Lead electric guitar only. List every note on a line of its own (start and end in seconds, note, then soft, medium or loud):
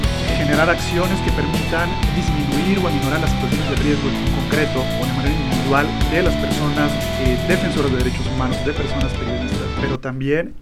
0.04 0.27 C#5 loud
0.28 0.79 E5 loud
0.78 1.03 G#5 loud
1.03 2.03 A5 loud
2.03 2.77 G5 loud
2.78 3.73 G5 loud
4.53 5.03 E5 medium
5.02 5.26 F#5 loud
5.27 5.50 G#5 loud
5.51 6.02 F#5 loud
6.02 6.53 E5 medium
6.52 6.77 F#5 medium
6.77 7.73 E5 medium
8.53 8.64 E5 medium
8.65 8.77 B4 medium
8.78 8.89 A4 medium
8.91 9.02 E5 medium
9.03 9.14 B4 medium
9.17 9.28 A4 medium
9.28 9.40 E5 medium
9.41 9.54 B4 medium
9.54 9.78 A4 medium
9.79 9.96 E4 loud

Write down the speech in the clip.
generar acciones que permitan disminuir o aminorar las situaciones de riesgo en, concreto o de manera individual de las personas eh, defensoras de derechos humanos, de personas periodistas, pero también